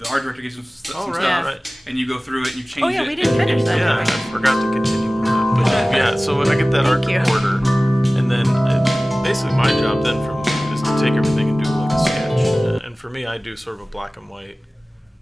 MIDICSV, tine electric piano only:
0, 0, Header, 1, 2, 480
1, 0, Start_track
1, 0, Key_signature, 0, "minor"
1, 0, Tempo, 800000
1, 28, Time_signature, 4, 2, 24, 8
1, 7671, End_track
2, 0, Start_track
2, 0, Title_t, "Tine electric piano"
2, 0, Program_c, 0, 4
2, 1934, Note_on_c, 0, 57, 71
2, 1942, Note_on_c, 0, 64, 78
2, 1950, Note_on_c, 0, 67, 77
2, 1956, Note_on_c, 0, 71, 74
2, 1962, Note_on_c, 0, 72, 80
2, 2052, Control_c, 0, 64, 127
2, 2597, Note_off_c, 0, 57, 0
2, 2601, Note_off_c, 0, 64, 0
2, 2605, Note_off_c, 0, 67, 0
2, 2608, Note_off_c, 0, 71, 0
2, 2611, Note_off_c, 0, 72, 0
2, 2657, Note_on_c, 0, 57, 67
2, 2666, Note_on_c, 0, 64, 66
2, 2672, Note_on_c, 0, 67, 62
2, 2680, Note_on_c, 0, 71, 64
2, 2686, Note_on_c, 0, 72, 75
2, 3100, Note_off_c, 0, 57, 0
2, 3104, Note_off_c, 0, 64, 0
2, 3107, Note_off_c, 0, 67, 0
2, 3111, Note_off_c, 0, 71, 0
2, 3114, Note_off_c, 0, 72, 0
2, 3136, Note_on_c, 0, 57, 68
2, 3144, Note_on_c, 0, 64, 61
2, 3151, Note_on_c, 0, 67, 54
2, 3159, Note_on_c, 0, 71, 61
2, 3166, Note_on_c, 0, 72, 66
2, 3375, Note_off_c, 0, 67, 0
2, 3377, Note_on_c, 0, 55, 67
2, 3382, Note_off_c, 0, 57, 0
2, 3383, Note_on_c, 0, 67, 68
2, 3386, Note_off_c, 0, 64, 0
2, 3387, Note_off_c, 0, 71, 0
2, 3388, Note_on_c, 0, 70, 63
2, 3394, Note_on_c, 0, 71, 61
2, 3395, Control_c, 0, 64, 0
2, 3397, Note_off_c, 0, 72, 0
2, 3399, Note_on_c, 0, 75, 64
2, 3405, Note_on_c, 0, 77, 79
2, 3484, Control_c, 0, 64, 127
2, 3820, Note_off_c, 0, 55, 0
2, 3823, Note_off_c, 0, 67, 0
2, 3825, Note_off_c, 0, 70, 0
2, 3828, Note_off_c, 0, 71, 0
2, 3831, Note_off_c, 0, 75, 0
2, 3834, Note_off_c, 0, 77, 0
2, 3854, Note_on_c, 0, 48, 80
2, 3862, Note_on_c, 0, 55, 75
2, 3870, Note_on_c, 0, 64, 78
2, 3876, Control_c, 0, 64, 0
2, 3877, Note_on_c, 0, 71, 72
2, 3885, Note_on_c, 0, 74, 90
2, 3971, Control_c, 0, 64, 127
2, 4517, Note_off_c, 0, 48, 0
2, 4521, Note_off_c, 0, 55, 0
2, 4525, Note_off_c, 0, 64, 0
2, 4529, Note_off_c, 0, 71, 0
2, 4533, Note_off_c, 0, 74, 0
2, 4575, Note_on_c, 0, 48, 72
2, 4583, Note_on_c, 0, 55, 68
2, 4591, Note_on_c, 0, 64, 67
2, 4598, Note_on_c, 0, 71, 64
2, 4606, Note_on_c, 0, 74, 83
2, 5019, Note_off_c, 0, 48, 0
2, 5023, Note_off_c, 0, 55, 0
2, 5027, Note_off_c, 0, 64, 0
2, 5030, Note_off_c, 0, 71, 0
2, 5034, Note_off_c, 0, 74, 0
2, 5060, Note_on_c, 0, 48, 68
2, 5067, Note_on_c, 0, 55, 59
2, 5074, Note_on_c, 0, 64, 56
2, 5081, Note_on_c, 0, 71, 52
2, 5087, Note_on_c, 0, 75, 47
2, 5127, Note_off_c, 0, 75, 0
2, 5127, Note_on_c, 0, 76, 68
2, 5313, Note_on_c, 0, 88, 49
2, 5314, Note_on_c, 0, 84, 42
2, 5337, Note_off_c, 0, 76, 0
2, 5454, Note_off_c, 0, 84, 0
2, 5454, Note_off_c, 0, 88, 0
2, 5465, Note_on_c, 0, 84, 59
2, 5467, Note_on_c, 0, 81, 53
2, 5546, Note_off_c, 0, 84, 0
2, 5547, Note_off_c, 0, 81, 0
2, 5550, Note_on_c, 0, 83, 60
2, 5555, Note_on_c, 0, 79, 44
2, 5692, Note_off_c, 0, 83, 0
2, 5694, Note_off_c, 0, 79, 0
2, 5701, Note_on_c, 0, 79, 48
2, 5704, Note_on_c, 0, 76, 42
2, 5720, Note_off_c, 0, 48, 0
2, 5724, Note_off_c, 0, 55, 0
2, 5727, Note_off_c, 0, 64, 0
2, 5731, Note_off_c, 0, 71, 0
2, 5779, Note_on_c, 0, 50, 90
2, 5786, Note_on_c, 0, 57, 76
2, 5794, Note_on_c, 0, 64, 83
2, 5796, Control_c, 0, 64, 0
2, 5801, Note_on_c, 0, 67, 69
2, 5810, Note_on_c, 0, 72, 104
2, 5913, Control_c, 0, 64, 127
2, 5928, Note_off_c, 0, 79, 0
2, 5929, Note_off_c, 0, 76, 0
2, 6440, Note_off_c, 0, 50, 0
2, 6443, Note_off_c, 0, 57, 0
2, 6447, Note_off_c, 0, 64, 0
2, 6451, Note_off_c, 0, 67, 0
2, 6455, Note_off_c, 0, 72, 0
2, 6498, Note_on_c, 0, 50, 76
2, 6505, Note_on_c, 0, 57, 68
2, 6512, Note_on_c, 0, 64, 69
2, 6519, Note_on_c, 0, 67, 72
2, 6526, Note_on_c, 0, 69, 79
2, 6940, Note_off_c, 0, 50, 0
2, 6944, Note_off_c, 0, 57, 0
2, 6947, Note_off_c, 0, 64, 0
2, 6951, Note_off_c, 0, 67, 0
2, 6954, Note_off_c, 0, 69, 0
2, 6992, Note_on_c, 0, 78, 48
2, 6995, Note_on_c, 0, 74, 39
2, 7133, Note_off_c, 0, 78, 0
2, 7135, Note_off_c, 0, 74, 0
2, 7140, Note_on_c, 0, 76, 61
2, 7144, Note_on_c, 0, 72, 51
2, 7224, Note_off_c, 0, 76, 0
2, 7226, Note_off_c, 0, 72, 0
2, 7230, Note_on_c, 0, 74, 56
2, 7235, Note_on_c, 0, 71, 45
2, 7372, Note_off_c, 0, 74, 0
2, 7375, Note_off_c, 0, 71, 0
2, 7380, Note_on_c, 0, 72, 56
2, 7383, Note_on_c, 0, 69, 49
2, 7453, Note_on_c, 0, 45, 58
2, 7460, Note_on_c, 0, 57, 58
2, 7467, Note_on_c, 0, 60, 66
2, 7474, Note_off_c, 0, 69, 0
2, 7474, Note_on_c, 0, 67, 57
2, 7476, Control_c, 0, 64, 0
2, 7482, Note_on_c, 0, 69, 59
2, 7521, Note_on_c, 0, 71, 77
2, 7524, Note_off_c, 0, 69, 0
2, 7562, Control_c, 0, 64, 127
2, 7607, Note_off_c, 0, 72, 0
2, 7671, Note_off_c, 0, 45, 0
2, 7671, Note_off_c, 0, 57, 0
2, 7671, Note_off_c, 0, 60, 0
2, 7671, Note_off_c, 0, 67, 0
2, 7671, Note_off_c, 0, 71, 0
2, 7671, End_track
0, 0, End_of_file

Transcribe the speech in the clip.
The art director gives you some, Oh, some right, stuff, right. and you go through it and you change Oh, yeah, it. we didn't finish you- that, yeah. I forgot to continue on that, but um, yeah. So I get that art you. order, and then uh, basically my job then from is to take everything and do like a sketch. Uh, and for me, I do sort of a black and white